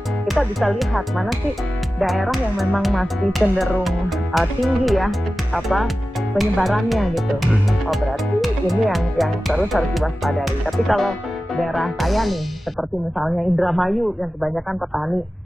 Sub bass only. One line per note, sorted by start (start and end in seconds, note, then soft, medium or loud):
0.05 0.22 G#2 loud
0.30 0.47 G#1 medium
0.56 0.73 G#2 loud
0.82 0.98 G#1 loud
1.07 1.23 G#2 loud
1.32 1.49 D#2 medium
1.58 1.91 F#1 loud
2.09 2.25 F#2 loud
2.34 2.50 F#1 loud
2.60 2.76 F#2 medium
2.85 3.01 F#1 loud
3.10 3.27 F#2 medium
3.35 3.52 F#1 medium
3.61 3.78 F1 medium
3.87 4.03 E1 loud
4.12 4.28 E2 loud
4.37 4.54 E1 loud
4.63 4.79 E2 loud
4.88 5.05 E1 loud
5.14 5.30 E2 loud
5.39 5.56 B1 medium
5.65 5.98 A1 medium
6.16 6.32 A2 loud
6.41 6.57 A1 loud
6.66 6.83 A2 loud
6.92 7.08 A1 loud
7.17 7.34 A2 loud
7.42 7.59 A1 loud
7.68 7.84 A1 medium
7.93 8.10 G#1 loud
8.19 8.35 G#2 loud
8.44 8.61 G#1 medium
8.70 8.86 G#2 loud
8.95 9.12 G#1 loud
9.20 9.37 G#2 loud
9.46 9.62 D#2 loud
9.71 10.04 F#1 loud
10.22 10.39 F#2 loud
10.47 10.64 F#1 medium
10.73 10.89 F#2 loud
12.00 12.24 G#1 loud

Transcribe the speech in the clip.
Kita bisa lihat mana sih daerah yang memang masih cenderung uh, tinggi ya, apa penyebarannya gitu. Hmm. Oh berarti ini yang yang terus harus diwaspadai. Tapi kalau daerah saya nih, seperti misalnya Indramayu yang kebanyakan petani,